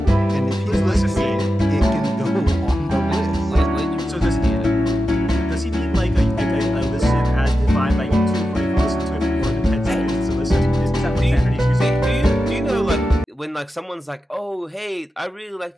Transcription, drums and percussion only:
0.07 kick, snare
0.29 snare
0.51 cross-stick, snare
0.73 kick, snare
0.94 kick, snare
1.16 snare
1.39 cross-stick, snare
1.59 kick, snare
1.81 kick, cross-stick, snare
2.03 snare
2.25 snare
2.46 kick, cross-stick, snare
2.68 kick, snare
2.90 snare
3.12 cross-stick, snare
3.33 kick, snare
3.55 kick, snare
3.77 snare
3.98 cross-stick, snare
4.21 kick, snare
4.42 kick, snare
4.64 snare
4.86 cross-stick, snare
5.08 kick, snare
5.29 kick, cross-stick, snare
5.51 snare
5.72 snare
5.94 kick, cross-stick, snare
6.16 kick, snare
6.38 snare
6.60 cross-stick, snare
6.81 kick, snare
7.03 kick, snare
7.24 snare
7.46 cross-stick, snare
7.68 kick, snare
7.90 kick, snare
8.12 snare
8.34 cross-stick, snare
8.55 kick, snare
8.77 kick, cross-stick, snare
8.99 snare
9.21 snare
9.42 kick, cross-stick, snare
9.64 kick, snare
9.86 snare
10.08 cross-stick, snare
10.29 kick, snare
10.51 kick, snare
10.73 snare
10.94 cross-stick, snare
11.15 kick, snare
11.37 kick, snare
11.59 snare
11.80 cross-stick, snare
12.02 kick, snare
12.24 kick, cross-stick, snare
12.46 snare
12.68 snare
12.89 kick, cross-stick, snare
13.10 kick, snare

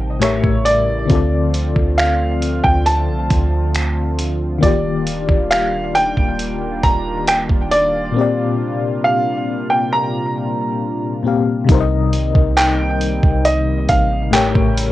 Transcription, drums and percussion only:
0.22 finger snap, closed hi-hat
0.44 kick
0.66 closed hi-hat
1.10 kick, closed hi-hat
1.54 closed hi-hat
1.76 kick
1.98 finger snap, closed hi-hat
2.42 closed hi-hat
2.64 kick
2.86 closed hi-hat
3.30 kick, closed hi-hat
3.74 finger snap, closed hi-hat
4.19 closed hi-hat
4.63 kick, closed hi-hat
5.07 closed hi-hat
5.29 kick
5.51 finger snap, closed hi-hat
5.95 closed hi-hat
6.17 kick
6.39 closed hi-hat
6.83 kick, closed hi-hat
7.28 finger snap, closed hi-hat
7.50 kick
7.72 closed hi-hat
11.69 kick, closed hi-hat
12.13 closed hi-hat
12.35 kick
12.57 clap, closed hi-hat
13.01 closed hi-hat
13.23 kick
13.45 closed hi-hat
13.89 kick, closed hi-hat
14.33 clap, closed hi-hat
14.55 kick
14.78 closed hi-hat

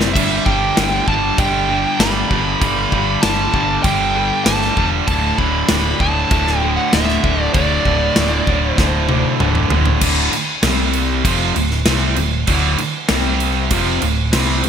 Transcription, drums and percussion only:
0.01 snare
0.16 kick, crash
0.46 kick
0.77 snare, crash
1.08 kick
1.38 kick, crash
2.00 snare, crash
2.31 kick
2.62 kick, crash
2.92 kick
3.23 snare, crash
3.54 kick
3.84 kick, crash
4.46 snare, crash
4.62 snare
4.77 kick
5.08 kick, crash
5.38 kick
5.69 snare, crash
6.00 kick
6.31 kick, crash
6.47 snare
6.93 snare, crash
7.09 snare
7.24 kick
7.54 kick, crash
7.85 kick
8.16 snare, crash
8.47 kick
8.78 kick, snare
9.09 high tom
9.40 mid tom
9.55 mid tom
9.70 floor tom
9.86 floor tom
10.01 kick, crash
10.33 crash
10.63 snare, crash
10.93 crash
11.25 kick, crash
11.56 crash
11.71 snare
11.86 snare, crash
12.16 crash
12.47 kick, crash
12.78 crash
13.09 snare, crash
13.40 crash
13.71 kick, crash
14.02 crash
14.33 snare, crash
14.64 crash

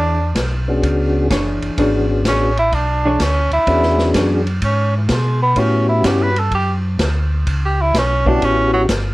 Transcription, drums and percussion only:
0.35 kick, snare, hi-hat pedal, ride
0.83 kick, ride
1.30 kick, snare, hi-hat pedal, ride
1.62 ride
1.78 kick, ride
2.25 kick, snare, hi-hat pedal, ride
2.57 ride
2.72 kick, ride
3.20 kick, snare, hi-hat pedal, ride
3.51 ride
3.67 kick, ride
3.82 snare
3.98 snare
4.14 kick, snare, hi-hat pedal, ride
4.46 ride
4.61 kick, ride
5.08 kick, snare, hi-hat pedal, ride
5.56 kick, ride
6.04 kick, snare, hi-hat pedal, ride
6.36 ride
6.51 kick, ride
6.99 kick, snare, hi-hat pedal, ride
7.47 kick, ride
7.94 kick, snare, hi-hat pedal, ride
8.26 kick
8.42 kick, ride
8.89 kick, snare, hi-hat pedal, ride

